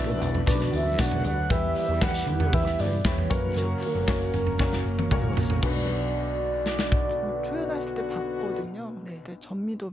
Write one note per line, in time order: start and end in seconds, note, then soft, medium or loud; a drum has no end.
0.00 0.17 B1 loud
0.00 0.18 B2 medium
0.00 0.45 E3 medium
0.00 0.21 F#3 medium
0.00 0.22 B3 medium
0.00 0.46 B3 medium
0.00 0.21 D4 medium
0.00 0.47 D4 medium
0.00 0.45 E4 loud
0.00 0.19 F#4 medium
0.00 0.47 F#4 medium
0.00 0.47 B4 medium
0.00 0.47 D5 medium
0.00 0.48 E5 loud
0.20 0.43 B1 medium
0.20 0.47 B3 medium
0.20 0.47 D4 medium
0.20 0.47 F#4 medium
0.20 floor tom medium
0.20 hi-hat pedal medium
0.20 open hi-hat medium
0.35 floor tom medium
0.46 0.68 B1 loud
0.46 0.73 B2 medium
0.46 0.73 F#3 loud
0.46 0.86 B3 medium
0.46 0.74 B3 loud
0.46 0.86 D4 medium
0.46 0.73 D4 loud
0.46 0.86 F#4 medium
0.46 0.71 F#4 loud
0.46 0.86 B4 medium
0.46 0.86 D5 medium
0.46 0.60 D5 loud
0.46 kick loud
0.46 hi-hat pedal medium
0.46 open hi-hat loud
0.61 snare soft
0.72 0.94 D2 loud
0.72 1.24 F#3 medium
0.72 0.98 B3 medium
0.72 0.99 D4 medium
0.72 0.99 F#4 medium
0.72 1.24 F#4 medium
0.72 0.98 E5 loud
0.72 hi-hat pedal medium
0.72 open hi-hat medium
0.98 1.20 B1 loud
0.98 1.24 F#3 medium
0.98 1.37 B3 medium
0.98 1.25 B3 medium
0.98 1.38 D4 medium
0.98 1.24 D4 medium
0.98 1.38 F#4 medium
0.98 1.22 F#4 medium
0.98 1.38 B4 medium
0.98 1.38 D5 medium
0.98 1.24 F#5 loud
0.98 kick loud
0.98 snare loud
0.98 hi-hat pedal medium
0.98 open hi-hat medium
1.11 floor tom medium
1.23 1.46 D2 loud
1.23 1.49 B3 soft
1.23 1.50 D4 medium
1.23 1.50 F#4 medium
1.23 1.49 F#5 loud
1.23 hi-hat pedal medium
1.23 open hi-hat medium
1.49 1.72 E2 loud
1.49 1.76 E3 loud
1.49 2.24 E3 medium
1.49 3.02 G3 medium
1.49 1.89 B3 medium
1.49 1.76 B3 loud
1.49 1.89 E4 medium
1.49 1.75 E4 loud
1.49 1.89 G4 medium
1.49 3.02 G4 loud
1.49 1.73 G4 loud
1.49 1.89 B4 medium
1.49 1.89 E5 medium
1.49 1.75 E5 medium
1.49 kick loud
1.49 hi-hat pedal medium
1.49 open hi-hat loud
1.75 2.00 B3 medium
1.75 2.01 E4 medium
1.75 2.01 G4 medium
1.75 2.01 E5 loud
1.75 hi-hat pedal medium
1.75 open hi-hat medium
1.88 1.99 E2 loud
2.00 2.23 E2 loud
2.00 2.27 E3 medium
2.00 2.40 B3 medium
2.00 2.28 B3 medium
2.00 2.40 E4 medium
2.00 2.27 E4 medium
2.00 2.40 G4 medium
2.00 2.25 G4 medium
2.00 2.40 B4 medium
2.00 2.41 E5 medium
2.00 2.26 F#5 loud
2.00 kick loud
2.00 snare loud
2.00 hi-hat pedal medium
2.00 open hi-hat loud
2.26 2.49 E2 loud
2.26 2.52 B3 medium
2.26 2.52 E4 medium
2.26 2.53 G4 medium
2.26 2.55 F#5 loud
2.26 floor tom medium
2.26 hi-hat pedal medium
2.26 open hi-hat medium
2.40 floor tom medium
2.52 2.74 E2 loud
2.52 2.79 E3 medium
2.52 2.92 B3 medium
2.52 2.79 B3 medium
2.52 2.92 E4 medium
2.52 2.78 E4 loud
2.52 2.92 G4 medium
2.52 2.76 G4 loud
2.52 2.92 B4 medium
2.52 2.82 E5 loud
2.52 2.92 E5 medium
2.52 kick loud
2.52 hi-hat pedal medium
2.52 open hi-hat loud
2.66 snare soft
2.78 3.00 G2 loud
2.78 3.03 B3 medium
2.78 3.04 E4 medium
2.78 3.04 G4 medium
2.78 3.07 D5 loud
2.78 hi-hat pedal medium
2.78 open hi-hat medium
3.03 3.26 E2 loud
3.03 3.30 E3 medium
3.03 3.31 B3 medium
3.03 3.31 E4 medium
3.03 3.30 E4 medium
3.03 3.31 G4 medium
3.03 3.28 G4 medium
3.03 3.31 B4 medium
3.03 3.33 C#5 medium
3.03 3.31 E5 medium
3.03 kick loud
3.03 snare loud
3.03 hi-hat pedal medium
3.03 open hi-hat medium
3.18 floor tom medium
3.29 3.73 F#2 loud
3.29 4.82 F#3 medium
3.29 3.54 F#3 medium
3.29 3.92 A#3 medium
3.29 3.55 A#3 medium
3.29 3.55 C#4 medium
3.29 3.92 C#4 medium
3.29 3.56 F#4 medium
3.29 3.92 F#4 medium
3.29 4.82 F#4 medium
3.29 3.93 A#4 medium
3.29 3.59 B4 medium
3.29 3.92 C#5 medium
3.29 kick loud
3.29 hi-hat pedal medium
3.29 open hi-hat medium
3.54 3.81 F#2 medium
3.54 3.82 C#3 medium
3.54 3.82 F#3 medium
3.54 3.82 A#3 loud
3.54 3.81 C#4 loud
3.54 3.79 F#4 loud
3.54 4.34 A#4 loud
3.54 hi-hat pedal medium
3.54 open hi-hat medium
3.81 4.05 F#3 medium
3.81 4.06 A#3 medium
3.81 4.07 C#4 medium
3.81 4.07 F#4 medium
3.81 hi-hat pedal medium
3.81 open hi-hat medium
3.95 4.06 F#1 medium
4.06 4.33 F#3 medium
4.06 4.33 A#3 medium
4.06 4.47 A#3 medium
4.06 4.47 C#4 medium
4.06 4.32 C#4 medium
4.06 4.47 F#4 medium
4.06 4.30 F#4 medium
4.06 4.47 A#4 medium
4.06 4.47 C#5 medium
4.06 kick loud
4.06 snare loud
4.06 hi-hat pedal medium
4.06 open hi-hat loud
4.31 4.55 F#1 medium
4.31 4.58 F#3 medium
4.31 4.58 A#3 medium
4.31 4.58 C#4 medium
4.31 4.59 F#4 medium
4.31 5.33 A#4 loud
4.31 floor tom medium
4.31 hi-hat pedal medium
4.31 open hi-hat medium
4.47 floor tom medium
4.58 4.80 F#1 loud
4.58 4.84 F#2 medium
4.58 4.85 C#3 loud
4.58 4.85 F#3 loud
4.58 4.84 A#3 medium
4.58 4.98 A#3 medium
4.58 4.83 C#4 medium
4.58 4.98 C#4 medium
4.58 4.98 F#4 medium
4.58 4.82 F#4 loud
4.58 4.99 A#4 medium
4.58 4.99 C#5 medium
4.58 kick loud
4.58 snare medium
4.73 snare medium
4.83 5.07 F#1 medium
4.83 5.08 F#3 medium
4.83 5.10 A#3 medium
4.83 5.10 C#4 medium
4.83 5.10 F#4 medium
4.99 high tom medium
5.09 5.32 F#1 loud
5.09 5.36 F#3 medium
5.09 5.37 F#3 medium
5.09 5.36 A#3 medium
5.09 5.50 A#3 medium
5.09 5.50 C#4 medium
5.09 5.35 C#4 medium
5.09 5.37 F#4 medium
5.09 5.50 F#4 medium
5.09 5.34 F#4 medium
5.09 5.50 A#4 medium
5.09 5.50 C#5 loud
5.09 kick loud
5.09 mid tom medium
5.35 5.58 A#1 loud
5.35 5.61 F#3 soft
5.35 5.63 A#3 medium
5.35 5.63 C#4 medium
5.35 5.62 F#4 medium
5.35 floor tom loud
5.50 floor tom loud
5.56 9.06 B2 medium
5.61 8.59 B1 loud
5.61 8.60 B1 medium
5.61 8.59 D3 loud
5.61 9.12 F#3 medium
5.61 8.58 B3 medium
5.61 8.59 B3 medium
5.61 8.59 D4 medium
5.61 8.59 F#4 loud
5.61 8.60 F#4 medium
5.61 8.60 D5 loud
5.61 kick loud
5.61 crash medium
5.65 9.17 B3 medium
5.65 8.62 B4 medium
5.71 9.21 D4 medium
5.75 9.25 F#4 medium
6.66 snare medium
6.79 snare medium
6.92 kick medium